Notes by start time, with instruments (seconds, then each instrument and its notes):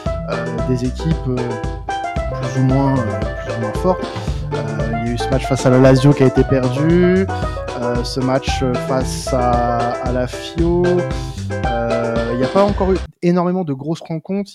0.06 fingered electric bass E2, steel pan E5, kick, closed hi-hat
0.19 fingered electric bass E3
0.32 ukulele E4 G4 B4, steel pan D5, cross-stick, closed hi-hat
0.46 ukulele E4 G4 B4, closed hi-hat
0.58 steel pan E5, kick, closed hi-hat
0.84 fingered electric bass B1, closed hi-hat
0.97 ukulele E4 G4 B4, closed hi-hat
1.11 kick, closed hi-hat
1.37 ukulele E4 G4 A4, cross-stick, closed hi-hat
1.49 ukulele E4 G4 B4, closed hi-hat
1.63 kick, closed hi-hat
1.88 ukulele E4 G4 B4, steel pan G5, closed hi-hat
2.03 steel pan F5, closed hi-hat
2.16 fingered electric bass C2, steel pan E5, kick, closed hi-hat
2.29 fingered electric bass C3, steel pan C5
2.41 ukulele E4 G4 C5, steel pan D5, cross-stick, closed hi-hat
2.54 ukulele E4 G4 C5, closed hi-hat
2.69 steel pan E5, kick, closed hi-hat
2.86 steel pan D5
2.94 fingered electric bass G2, steel pan C5, closed hi-hat
3.07 ukulele E4 G4 C5, closed hi-hat
3.13 steel pan E5
3.22 steel pan D5, kick, closed hi-hat
3.37 steel pan E5
3.46 ukulele E4 G4 C5, cross-stick, closed hi-hat
3.50 steel pan D5
3.61 ukulele E4 G4 C5, steel pan C5, closed hi-hat
3.75 steel pan A4, kick, closed hi-hat
3.90 steel pan C5
3.99 ukulele E4 G4 D5, snare
4.16 floor tom
4.27 fingered electric bass D2, kick, closed hi-hat
4.41 fingered electric bass D3
4.51 ukulele D4 F4 A4, cross-stick, closed hi-hat
4.66 ukulele D4 F4 A4, closed hi-hat
4.79 steel pan D5, kick, closed hi-hat
4.93 steel pan F5
5.06 fingered electric bass A1, closed hi-hat
5.19 ukulele D4 F4 A4, steel pan G5, closed hi-hat
5.32 kick, closed hi-hat
5.44 steel pan F5
5.58 ukulele D4 F4 A4, cross-stick, closed hi-hat
5.70 ukulele D4 F4 A4, steel pan E5, closed hi-hat
5.83 steel pan D5, kick, closed hi-hat
5.97 steel pan C5
6.11 ukulele D4 F4 A4, closed hi-hat
6.22 steel pan E5, closed hi-hat
6.36 fingered electric bass B1, steel pan F#5, kick, closed hi-hat
6.49 fingered electric bass B2, steel pan D#5
6.63 ukulele D#4 F#4 B4, cross-stick, closed hi-hat
6.75 ukulele D#4 F#4 B4, steel pan C#5, closed hi-hat
6.90 kick, closed hi-hat
7.03 steel pan E5
7.16 fingered electric bass F#2, closed hi-hat
7.28 ukulele D#4 F#4 B4, steel pan F#5, closed hi-hat
7.42 steel pan D#5, kick, closed hi-hat
7.57 steel pan C#5
7.67 ukulele D#4 F#4 B4, cross-stick, closed hi-hat
7.81 ukulele D#4 F#4 B4, steel pan B4, closed hi-hat
7.95 kick, closed hi-hat
8.20 ukulele D#4 F#4 B4, closed hi-hat
8.35 closed hi-hat
8.47 fingered electric bass E2, steel pan G5, kick, closed hi-hat
8.60 fingered electric bass E3
8.73 ukulele E4 G4 B4, steel pan E5, cross-stick, closed hi-hat
8.87 ukulele E4 G4 A4, closed hi-hat
9.00 kick, closed hi-hat
9.26 fingered electric bass B1, steel pan E5, closed hi-hat
9.38 ukulele E4 G4 B4, closed hi-hat
9.53 steel pan D5, kick, closed hi-hat
9.68 steel pan C5
9.79 ukulele E4 G4 B4, steel pan D5, cross-stick, closed hi-hat
9.92 ukulele E4 G4 B4, steel pan E5, closed hi-hat
10.06 kick, closed hi-hat
10.32 ukulele E4 G4 D5, closed hi-hat
10.46 closed hi-hat
10.58 fingered electric bass C2, kick, closed hi-hat
10.72 fingered electric bass C3
10.84 ukulele E4 G4 C5, cross-stick, closed hi-hat
10.97 ukulele E4 G4 C5, closed hi-hat
11.11 kick, closed hi-hat
11.37 fingered electric bass G2, closed hi-hat
11.50 ukulele E4 G4 C5, closed hi-hat
11.64 steel pan G5, kick, closed hi-hat
11.89 ukulele E4 G4 C5, steel pan E5, cross-stick, closed hi-hat
12.02 ukulele E4 G4 A4, closed hi-hat
12.16 steel pan D5, kick, snare
12.29 steel pan C5
12.41 ukulele E4 G4 C5, snare
12.56 snare
12.69 fingered electric bass C2, kick, crash
12.95 cross-stick, closed hi-hat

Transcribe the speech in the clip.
euh, des équipes plus ou moins, plus ou moins fortes. Il y a eu ce match face à la Lazio qui a été perdu, ce match face à, à la Fio. Il n'y a pas encore eu énormément de grosses rencontres.